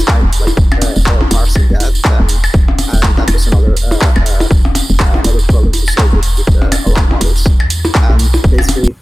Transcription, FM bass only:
0.22 0.51 E1 loud
0.57 0.88 E1 loud
0.96 1.25 E1 medium
1.31 1.62 E1 loud
1.70 1.99 E1 medium
2.19 2.48 E1 loud
2.54 2.85 E1 loud
2.93 3.22 E1 medium
3.28 3.59 E1 loud
3.67 3.96 E1 medium
4.16 4.45 E1 loud
4.51 4.81 E1 loud
4.90 5.19 E1 medium
5.24 5.55 E1 loud
5.63 5.92 E1 medium
6.13 6.42 E1 loud
6.47 6.78 E1 loud
6.86 7.15 E1 medium
7.21 7.62 E1 loud
7.60 7.89 E2 medium
8.09 8.38 B1 medium
8.44 8.75 E1 loud
8.83 8.88 E1 medium

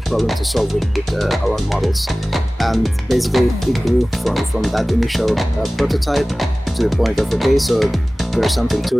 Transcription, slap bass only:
0.06 0.16 G#1 medium
0.19 0.28 G#1 medium
0.56 0.67 G#1 medium
0.70 0.79 G#1 medium
0.82 0.92 G#2 medium
1.07 1.18 G#1 medium
1.21 1.30 G#1 medium
1.58 1.69 G#1 loud
1.72 1.81 G#1 medium
1.84 1.94 G#2 medium
2.09 2.20 G#1 medium
2.23 2.32 G#1 loud
2.34 2.45 G#2 medium
2.60 2.70 G#1 medium
2.74 2.83 G#1 loud
2.85 3.06 G#2 medium
3.11 3.21 G#1 medium
3.24 3.34 G#1 medium
3.62 3.72 G#1 medium
3.75 3.84 G#1 medium
4.12 4.23 A#1 medium
4.26 4.35 A#1 medium
4.63 4.74 A#1 medium
4.77 4.86 A#1 medium
5.14 5.25 A#1 medium
5.28 5.37 A#1 medium
5.40 5.65 D#2 medium
5.65 5.76 A#1 medium
5.79 5.88 A#1 medium
5.90 6.01 D#2 medium
6.16 6.27 A#1 medium
6.30 6.39 A#1 medium
6.41 6.52 D#2 medium
6.67 6.77 A#1 medium
6.80 6.90 A#1 loud
6.92 7.03 D#2 medium
7.18 7.28 A#1 medium
7.31 7.41 A#1 medium
7.43 7.69 D#2 medium
7.69 7.79 A#1 medium
7.82 7.91 A#1 medium
7.94 8.04 D#2 medium
8.19 8.30 A#1 medium
8.33 8.42 A#1 loud
8.45 8.55 D#2 medium
8.70 8.81 A#1 medium
8.84 8.89 A#1 medium

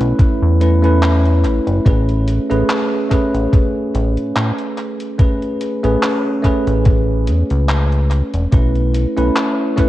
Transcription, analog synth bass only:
0.01 0.14 B1 medium
0.42 1.46 E2 loud
1.45 1.60 A1 medium
1.67 1.80 F#1 loud
1.86 2.39 A1 loud
2.50 2.63 A1 medium
3.34 3.47 A1 medium
3.94 4.17 A1 loud
4.18 4.33 A2 soft
4.36 4.52 A2 medium
5.84 5.97 A1 medium
6.67 7.29 A1 medium
7.28 7.44 E2 medium
7.51 8.23 C#2 loud
8.34 8.47 E1 medium
8.53 9.06 B1 loud
9.18 9.30 B1 medium

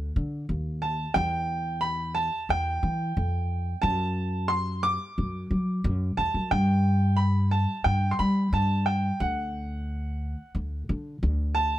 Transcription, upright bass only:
0.16 0.44 D3 loud
0.49 1.05 D#2 medium
1.16 2.28 E2 loud
2.49 2.77 E2 medium
2.83 3.11 E3 medium
3.17 3.72 F2 loud
3.83 4.95 F#2 loud
5.18 5.45 F#2 medium
5.51 5.78 F#3 medium
5.84 6.12 F#2 loud
6.18 6.32 E2 medium
6.34 6.49 F#2 medium
6.52 7.64 G2 loud
7.85 8.13 G2 medium
8.19 8.47 G3 loud
8.53 9.09 G2 loud
9.20 10.33 D2 loud
10.55 10.83 D2 medium
10.89 11.17 D3 loud
11.23 11.78 D2 loud

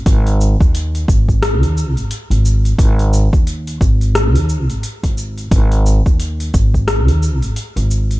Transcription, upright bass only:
0.06 0.54 G#1 loud
0.60 1.04 D#2 medium
1.08 1.62 G#1 medium
1.62 1.96 D#2 medium
1.96 2.08 G#1 medium
2.30 2.74 G#1 medium
2.78 3.27 G#1 loud
3.81 4.35 G#1 medium
4.35 4.69 D#2 medium
4.69 4.80 G#1 loud
5.03 5.47 G#1 medium
5.51 5.99 G#1 loud
6.54 7.08 G#1 medium
7.08 7.42 D#2 medium
7.42 7.53 G#1 loud
7.76 8.19 G#1 medium

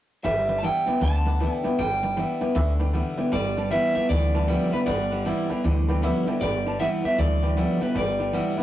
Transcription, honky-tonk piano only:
0.24 0.39 B4 medium
0.24 0.39 D5 medium
0.24 0.39 G5 loud
0.49 0.57 B4 medium
0.49 0.58 D5 medium
0.49 0.58 G5 medium
0.64 0.78 B4 medium
0.64 0.78 D5 medium
0.64 0.78 E5 medium
0.87 0.96 B4 medium
0.87 0.96 D5 medium
0.87 0.96 G5 medium
1.02 1.16 B4 medium
1.02 1.16 D5 medium
1.02 1.17 G5 loud
1.26 1.35 B4 medium
1.26 1.35 D5 medium
1.26 1.35 F#5 medium
1.40 1.55 B4 medium
1.40 1.55 D5 medium
1.40 1.55 G5 medium
1.64 1.73 B4 medium
1.64 1.73 D5 medium
1.64 1.73 G5 medium
1.78 1.93 B4 medium
1.78 1.93 D5 medium
1.78 1.94 G5 loud
2.03 2.11 B4 medium
2.03 2.12 D5 medium
2.03 2.12 G5 medium
2.16 2.32 B4 medium
2.16 2.32 D5 medium
2.16 2.32 G5 medium
2.41 2.50 B4 medium
2.41 2.50 D5 medium
2.41 2.50 G5 medium
2.55 2.70 B4 loud
2.55 2.70 D5 loud
2.55 2.71 E5 loud
2.79 2.88 B4 medium
2.79 2.88 D5 medium
2.79 2.89 G5 medium
2.93 3.08 B4 medium
2.93 3.09 D5 medium
2.93 3.09 G5 medium
3.17 3.27 B4 medium
3.17 3.27 D5 medium
3.17 3.27 G5 medium
3.32 3.47 B4 medium
3.32 3.47 D5 medium
3.32 3.47 G5 loud
3.57 3.66 B4 medium
3.57 3.66 D5 medium
3.57 3.66 A5 medium
3.71 3.86 B4 medium
3.71 3.86 D5 medium
3.71 3.86 G5 medium
3.96 4.04 B4 medium
3.96 4.04 D5 medium
3.96 4.05 G5 medium
4.10 4.25 B4 medium
4.10 4.25 D5 medium
4.10 4.25 G5 medium
4.34 4.43 B4 medium
4.34 4.43 D5 medium
4.34 4.43 A5 loud
4.48 4.63 B4 medium
4.48 4.63 D5 medium
4.48 4.63 G5 loud
4.73 4.82 B4 medium
4.73 4.82 D5 medium
4.73 4.82 G5 medium
4.87 5.02 B4 medium
4.87 5.02 D5 medium
4.87 5.02 F#5 loud
5.11 5.20 B4 medium
5.11 5.20 D5 medium
5.11 5.20 F#5 medium
5.25 5.40 B4 medium
5.25 5.41 D5 medium
5.25 5.41 G5 medium
5.50 5.58 B4 medium
5.50 5.59 D5 medium
5.50 5.59 G5 medium
5.64 5.79 B4 medium
5.64 5.79 D5 medium
5.64 5.79 G5 medium
5.88 5.97 B4 loud
5.88 5.97 D5 loud
5.88 5.98 G5 loud
6.03 6.18 B4 loud
6.03 6.18 D5 loud
6.03 6.18 E5 loud
6.27 6.36 B4 medium
6.27 6.36 D5 medium
6.27 6.36 G5 loud
6.42 6.56 B4 loud
6.42 6.56 D5 medium
6.42 6.57 G5 loud
6.66 6.75 B4 medium
6.66 6.75 D5 medium
6.66 6.75 A5 medium
6.80 6.95 B4 medium
6.80 6.95 D5 medium
6.80 6.95 G5 medium
7.04 7.13 B4 medium
7.04 7.13 D5 medium
7.04 7.13 G5 medium
7.18 7.33 B4 medium
7.18 7.33 D5 medium
7.18 7.34 E5 medium
7.43 7.51 B4 medium
7.43 7.51 D5 medium
7.43 7.52 G5 loud
7.57 7.71 B4 medium
7.57 7.72 D5 medium
7.57 7.72 G5 loud
7.81 7.90 B4 medium
7.81 7.90 D5 medium
7.81 7.90 G5 medium
7.95 8.10 B4 medium
7.95 8.10 D5 medium
7.95 8.10 G5 loud
8.19 8.28 B4 medium
8.19 8.28 D5 medium
8.19 8.28 G5 medium
8.33 8.48 B4 medium
8.33 8.48 D5 medium
8.33 8.49 G5 medium
8.57 8.62 B4 medium
8.57 8.62 D5 medium
8.57 8.62 F#5 loud

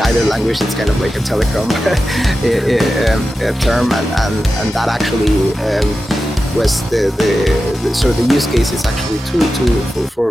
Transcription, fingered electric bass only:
0.05 0.27 C2 loud
0.32 0.54 C2 medium
0.60 0.82 C2 medium
0.88 1.10 C2 medium
1.14 1.59 C2 loud
1.69 1.92 E2 loud
1.97 2.19 G1 medium
2.25 2.47 C2 medium
2.53 2.75 C2 medium
2.81 3.03 C2 medium
3.07 3.29 C2 medium
3.35 3.80 C2 loud
3.89 4.12 E2 loud
4.17 4.39 G1 medium
4.45 4.67 A#1 loud
4.73 4.95 A#1 medium
5.00 5.22 A#1 loud
5.28 5.50 A#1 medium
5.54 5.99 A#1 loud
6.09 6.31 D2 loud
6.37 6.59 F1 medium
6.64 6.87 A#1 medium
6.92 7.14 A#1 medium
7.20 7.42 A#1 medium
7.47 7.69 A#1 medium
7.74 8.19 A#1 loud
8.28 8.51 D2 medium
8.57 8.79 A#1 medium
8.84 9.07 C2 loud
9.11 9.34 C2 medium
9.39 9.61 C2 loud
9.67 9.90 C2 medium
9.95 10.09 C2 loud

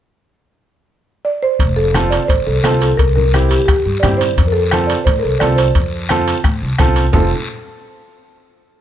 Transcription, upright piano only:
1.95 2.19 C4 medium
1.95 2.19 F4 medium
1.95 2.20 A4 medium
2.65 2.89 C4 medium
2.65 2.89 F4 medium
2.65 2.89 A4 medium
3.34 3.58 C4 medium
3.34 3.58 E4 medium
3.34 3.58 G4 medium
4.03 4.27 C4 medium
4.03 4.28 E4 medium
4.03 4.28 G4 medium
4.72 4.96 C4 medium
4.72 4.96 F4 medium
4.72 4.97 A4 medium
5.41 5.65 C4 medium
5.41 5.66 F4 medium
5.41 5.66 A4 medium
6.10 6.34 C4 medium
6.10 6.34 F4 medium
6.10 6.35 A4 medium
6.79 7.03 C4 medium
6.79 7.03 F4 medium
6.79 7.04 A4 medium
7.14 7.30 C4 medium
7.14 7.30 F4 medium
7.14 7.30 A4 medium

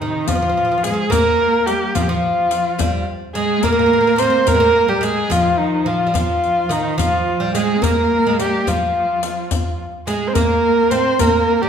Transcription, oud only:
0.02 0.28 D#3 medium
0.28 0.34 F3 medium
0.35 0.41 F3 medium
0.42 0.48 F3 soft
0.49 0.56 F3 soft
0.57 0.63 F3 soft
0.65 0.70 F3 soft
0.72 0.76 F3 soft
0.78 0.86 F3 soft
0.87 0.92 F3 medium
0.94 1.02 F3 medium
1.10 1.97 A#3 medium
1.95 2.08 F3 medium
2.09 2.81 F3 medium
2.79 3.05 G3 medium
3.35 3.64 G#3 medium
3.65 3.71 A#3 medium
3.72 3.78 A#3 medium
3.79 3.85 A#3 medium
3.86 3.92 A#3 medium
3.93 3.99 A#3 medium
4.01 4.06 A#3 medium
4.07 4.15 A#3 medium
4.16 4.21 A#3 medium
4.22 4.29 A#3 medium
4.30 4.38 A#3 medium
4.47 4.54 A#3 medium
4.54 4.60 G#3 medium
4.60 4.88 A#3 medium
4.88 5.00 G3 medium
5.01 5.31 G#3 medium
5.30 5.85 F3 medium
5.86 6.08 F3 medium
6.07 6.14 G3 medium
6.14 6.67 F3 medium
6.69 6.97 D#3 medium
6.98 7.42 F3 medium
7.40 7.54 G3 medium
7.55 7.81 G#3 medium
7.82 8.26 A#3 medium
8.27 8.39 G#3 medium
8.39 8.68 G3 medium
8.67 9.75 F3 medium
10.07 10.35 G#3 medium
10.35 10.93 A#3 medium
10.91 11.20 C4 medium
11.21 11.62 A#3 medium
11.63 11.69 G3 medium

